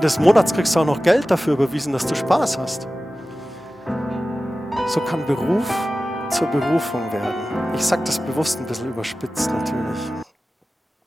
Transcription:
0.00 0.17 G2 soft
0.00 0.18 D3 soft
0.00 0.19 G3 soft
0.00 0.18 A3 soft
0.00 0.19 B3 medium
0.00 1.68 E4 medium
0.00 0.20 F#4 medium
0.00 0.20 G4 medium
0.00 1.67 E5 medium
0.00 0.20 F5 medium
0.00 0.20 F#5 medium
0.00 0.20 G5 medium
0.17 3.85 C2 soft
0.17 3.86 G2 soft
0.17 3.86 E3 soft
0.17 3.85 A3 soft
0.21 3.87 A#2 soft
0.21 3.88 D4 soft
2.01 3.85 C3 soft
2.01 3.86 F#3 soft
2.01 3.86 A#3 soft
2.01 3.87 C4 soft
2.01 3.87 E4 soft
3.86 7.54 F2 soft
3.86 7.54 C3 soft
3.86 7.54 G3 soft
3.86 5.39 A3 soft
3.86 5.40 B3 soft
4.72 4.77 A#5 medium
4.76 5.66 B4 medium
4.76 5.72 B5 medium
5.40 7.52 A3 soft
5.40 7.55 B3 medium
5.69 6.27 G4 medium
5.69 6.33 G5 medium
6.32 6.60 F4 medium
6.32 6.60 F5 medium
6.61 6.76 F4 medium
6.61 6.75 F5 medium
7.23 9.03 F#4 medium
7.23 9.03 F#5 medium
7.50 9.36 F#2 soft
7.50 9.37 E3 soft
7.50 9.36 A3 soft
7.55 9.38 C4 soft
9.37 10.23 F2 medium
9.37 10.23 D#3 medium
9.37 10.23 A3 medium
9.37 10.23 B3 medium

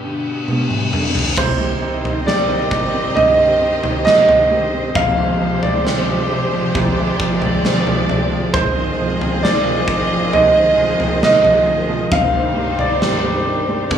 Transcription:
0.00 1.34 G2 soft
0.00 1.36 B2 medium
0.00 0.92 D3 soft
0.00 1.34 G3 soft
0.00 1.34 D4 soft
0.00 1.34 G4 medium
0.00 0.88 B4 medium
0.00 reverse cymbal medium
0.48 1.35 B3 soft
0.48 high tom soft
0.71 mid tom soft
0.93 1.36 D3 soft
0.93 mid tom medium
1.15 floor tom medium
1.36 4.92 C2 medium
1.36 4.92 C3 medium
1.36 4.93 D#3 medium
1.36 4.93 G3 medium
1.36 4.91 C4 loud
1.36 4.93 D#4 medium
1.36 4.91 G4 medium
1.36 2.30 C5 medium
1.36 6.71 C5 medium
1.36 4.91 D#5 loud
1.36 kick loud
1.36 floor tom loud
1.36 crash loud
1.60 2.70 G3 medium
1.82 2.48 C4 medium
2.05 3.80 D#4 medium
2.05 floor tom medium
2.27 4.02 G4 medium
2.27 3.19 D5 medium
2.27 snare loud
2.49 2.92 C4 medium
2.71 3.15 G3 medium
2.71 kick medium
2.94 3.59 C4 medium
3.15 4.92 G2 medium
3.15 3.38 G3 medium
3.15 4.01 D#5 medium
3.15 floor tom medium
3.39 4.49 G3 soft
3.61 4.27 C4 medium
3.83 4.92 D#4 medium
3.83 floor tom medium
4.05 4.93 G4 medium
4.05 4.98 D#5 loud
4.05 snare loud
4.29 4.73 C4 medium
4.29 floor tom medium
4.51 4.94 G3 medium
4.74 4.95 C4 medium
4.95 8.50 F1 medium
4.95 8.50 F2 medium
4.95 8.50 F3 medium
4.95 8.50 G#3 loud
4.95 12.08 G#3 medium
4.95 8.50 G4 loud
4.95 8.51 G4 medium
4.95 8.49 C5 loud
4.95 5.59 F5 loud
4.95 kick loud
4.95 floor tom loud
5.18 6.29 C3 medium
5.41 6.07 F3 medium
5.63 7.38 G#3 medium
5.63 8.05 D5 medium
5.63 floor tom medium
5.85 7.60 C4 medium
5.85 snare loud
6.08 6.52 F3 medium
6.30 6.74 C3 medium
6.53 7.19 F3 medium
6.75 8.50 C2 medium
6.75 6.97 C3 medium
6.75 8.52 D5 medium
6.75 kick loud
6.75 floor tom medium
6.98 8.07 C3 medium
7.20 7.85 F3 medium
7.20 kick medium
7.42 8.51 G#3 medium
7.42 floor tom medium
7.64 8.51 C4 medium
7.64 snare loud
7.87 8.30 F3 medium
7.87 floor tom medium
8.08 8.52 C3 medium
8.08 floor tom medium
8.32 8.53 F3 medium
8.53 12.08 G#1 medium
8.53 12.08 G#2 medium
8.53 13.87 D#3 medium
8.53 12.07 C4 loud
8.53 12.09 F4 medium
8.53 12.08 G#4 loud
8.53 9.46 C5 medium
8.53 12.09 C5 medium
8.53 12.08 D#5 loud
8.53 kick loud
8.53 floor tom loud
8.76 9.86 D#3 medium
8.99 9.64 F3 medium
9.21 10.96 C4 medium
9.21 floor tom medium
9.43 11.18 D#4 medium
9.43 10.35 D5 medium
9.43 snare loud
9.66 10.09 F3 medium
9.88 10.32 D#3 medium
9.88 kick medium
10.11 10.76 F3 medium
10.33 12.08 D#2 medium
10.33 10.54 D#3 medium
10.33 11.21 D#5 medium
10.33 floor tom medium
10.55 11.65 D#3 medium
10.78 11.43 F3 medium
11.00 12.09 C4 medium
11.00 floor tom medium
11.22 12.09 D#4 medium
11.22 12.15 D#5 loud
11.22 snare loud
11.44 11.88 F3 medium
11.44 floor tom medium
11.66 12.10 D#3 medium
11.89 12.11 F3 medium
12.12 13.87 G1 medium
12.12 13.87 G2 medium
12.12 13.89 G2 medium
12.12 13.88 G3 loud
12.12 13.89 C4 medium
12.12 13.88 D#4 medium
12.12 13.98 G4 medium
12.12 13.89 C5 medium
12.12 13.88 C5 loud
12.12 12.81 F5 loud
12.12 kick loud
12.12 floor tom loud
12.34 13.45 D#3 medium
12.56 13.22 G3 medium
12.79 13.88 D#4 soft
12.79 13.98 D5 medium
12.79 floor tom medium
13.02 13.88 G4 medium
13.02 snare loud
13.24 13.67 G3 soft
13.46 13.90 D#3 medium
13.68 13.90 G3 medium
13.91 13.98 G1 medium
13.91 13.98 G2 medium
13.91 13.98 D3 medium
13.91 13.98 B3 medium
13.91 13.98 G4 medium
13.91 13.98 B4 medium
13.91 13.98 D5 medium
13.91 kick loud
13.91 floor tom medium

